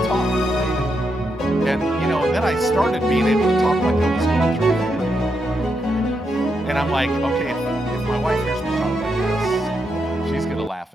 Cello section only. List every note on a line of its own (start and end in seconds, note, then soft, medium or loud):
0.10 0.49 B2 medium
0.54 0.74 D#3 loud
0.75 0.83 C#3 medium
0.97 1.18 B2 medium
1.18 1.26 A2 medium
1.39 1.59 C#4 loud
1.60 1.81 D#4 medium
1.81 2.01 E4 loud
2.01 2.21 F#4 loud
2.21 2.29 G#4 loud
2.42 2.81 A4 loud
2.82 2.90 F#4 loud
3.02 3.21 F#4 loud
3.22 3.41 G#4 loud
3.42 3.80 F#4 loud
3.81 3.88 B3 loud
4.01 4.20 C#4 loud
4.20 4.40 D#4 loud
4.40 4.48 E4 loud
4.60 4.69 F#4 loud
4.71 4.90 E4 medium
4.91 4.95 C#4 medium
5.00 5.60 D#4 medium
5.61 5.82 B3 medium
5.83 6.03 C#4 medium
6.04 6.25 B3 medium
6.25 6.45 C#4 medium
6.46 6.66 D#4 medium
6.67 6.86 E4 medium
6.87 6.95 F#4 medium
7.07 7.15 G#4 medium
7.27 7.47 B4 medium
7.47 7.55 D#4 medium
7.67 7.75 E4 medium
7.86 7.94 F#4 medium
8.06 8.14 G#4 medium
8.25 8.45 A4 loud
8.45 8.53 B4 loud
8.64 8.83 D#4 loud
8.84 9.04 E4 medium
9.03 9.24 F#4 loud
9.23 9.44 G#4 loud
9.43 9.65 F#4 loud
9.64 9.85 D#4 medium
9.86 10.67 E4 medium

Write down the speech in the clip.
talk. And, you know, and then I started being able to talk like I was going through puberty. And I'm like, okay, if, if my wife hears me talk like this, she's gonna laugh